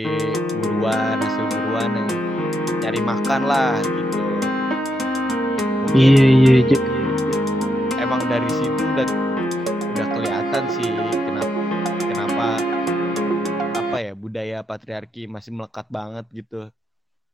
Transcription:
<<
  \new Staff \with { instrumentName = "Synth arpeggio sound" } { \time 4/4 \key f \minor \tempo 4 = 103 r1 | r1 | r1 | r1 |
f'16 r16 des''16 f'16 r16 f''16 f'16 r16 des''16 f'16 r16 f''16 f'16 r16 des''16 f'16 | r16 f''16 f'16 r16 des''16 f'16 r16 f''16 f'16 r16 des''16 f'16 r16 f''16 f'16 r16 | }
  \new Staff \with { instrumentName = "String section" } { \time 4/4 \key f \minor <f ees' aes'>1~ | <f ees' aes'>1 | <f, aes c' bes'>1~ | <f, aes c' bes'>1 |
<f des' aes'>1~ | <f des' aes'>1 | }
  \new Staff \with { instrumentName = "Upright piano" } { \time 4/4 \key f \minor ees8 f8 aes8 c'8 ees'8 c'8 aes8 f8 | ees8 f8 aes8 c'8 ees8 f8 aes8 c'8 | ees'8 c'8 bes8 aes8 ees8 aes8 bes8 c'8 | ees8 aes8 bes8 c'8 ees'8 ees8 c'8 aes8 |
f8 aes8 des'8 f'8 aes'8 f'8 des'8 aes8 | f8 f'8 des'8 f'8 f8 aes8 des'8 f'8 | }
  \new DrumStaff \with { instrumentName = "Drums" } \drummode { \time 4/4 r16 hh16 hh16 hh16 hh8 hh8 hh8 hh8 hh8 hh8 | r16 hh16 hh16 hh16 hh8 hh8 hh8 hh8 hh8 hh8 | r16 hh16 hh16 hh16 hh8 hh8 hh8 hh8 hh8 hh8 | r16 hh16 hh16 hh16 hh8 hh8 hh8 hh16 hh16 hh8 hh8 |
r16 hh16 hh16 hh16 hh8 hh8 hh8 hh8 hh8 hh8 | r16 hh16 hh16 hh16 hh8 hh8 hh8 hh8 hh8 hh8 | }
>>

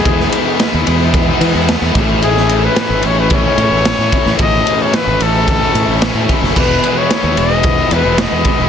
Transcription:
<<
  \new Staff \with { instrumentName = "Trumpet" } { \time 4/4 \key e \major \tempo 4 = 111 gis'8 r2. r8 | gis'8. b'8. cis''16 b'16 cis''2 | dis''8. cis''16 b'8 a'2 r8 | b'8. cis''8. dis''4 b'8 dis''4 | }
  \new Staff \with { instrumentName = "Overdriven electric guitar" } { \time 4/4 \key e \major <e gis b e'>8 <e gis b e'>8 <e gis b e'>16 <gis b e'>16 <e gis b e'>16 <gis b e'>8 <gis b e'>16 <e gis b e'>16 <gis b e'>16 <e gis b e'>8 <a, e a cis' e'>16 <a cis' e'>16 | <a, e a cis' e'>8 <e a cis' e'>8 <a, e a cis' e'>16 <a cis' e'>16 <e a cis' e'>16 <a cis' e'>8 <a cis' e'>16 <e a cis' e'>16 <a cis' e'>16 <a, e a cis' e'>8 <e a cis' e'>16 <a cis' e'>16 | <a, e a cis' e'>8 <e a cis' e'>8 <a, e a cis' e'>16 <a cis' e'>16 <e a cis' e'>16 <a cis' e'>8 <a cis' e'>16 <e a cis' e'>16 <a cis' e'>16 <a, e a cis' e'>8 <e a cis' e'>16 <a cis' e'>16 | <e gis b e'>8 <e gis b e'>8 <e gis b e'>16 <gis b e'>16 <e gis b e'>16 <gis b e'>8 <gis b e'>16 <e gis b e'>16 <gis b e'>16 <e gis b e'>8 <e gis b e'>16 <gis b e'>16 | }
  \new Staff \with { instrumentName = "Distorted electric guitar" } { \clef bass \time 4/4 \key e \major <e, gis b>8 b,8 gis4 b8 gis8 b8 a,8 | a,8 e4 e8 cis'4 cis'8 e8 | a,8 e4 e8 cis'4 cis'8 e8 | e,8 b,8 gis4 b8 gis8 b4 | }
  \new Staff \with { instrumentName = "Fingered electric bass" } { \clef bass \time 4/4 \key e \major e,8 r8. dis,16 e,4 e16 e,8 e,16 a,,8~ | a,,4~ a,,16 gis,,16 a,,4 a,16 a,,8 a,16 r16 a,,16 | a,,8 r8. gis,,16 a,,4 a,16 a,,8 a,16 r16 fis,,16 | e,,8 r8. dis,16 e,,4 e,16 e,,8 e,16 r16 e,,16 | }
  \new DrumStaff \with { instrumentName = "Drums" } \drummode { \time 4/4 <bd cymr>16 sn16 cymr8 <cymr sn>8 cymr8 <bd cymr>8 cymr8 <cymr sn>16 sn16 <bd cymr>8 | cymr16 sn16 cymr8 <cymr sn>8 cymr8 <bd cymr>8 cymr8 <cymr sn>16 sn16 <bd cymr>16 sn16 | <bd cymr>8 cymr8 <cymr sn>8 cymr8 <bd cymr>8 cymr8 <cymr sn>8 <bd cymr>16 sn16 | <cymc bd>8 cymr8 <cymr sn>8 cymr8 <bd cymr>8 cymr8 <cymr sn>8 <bd cymr>8 | }
>>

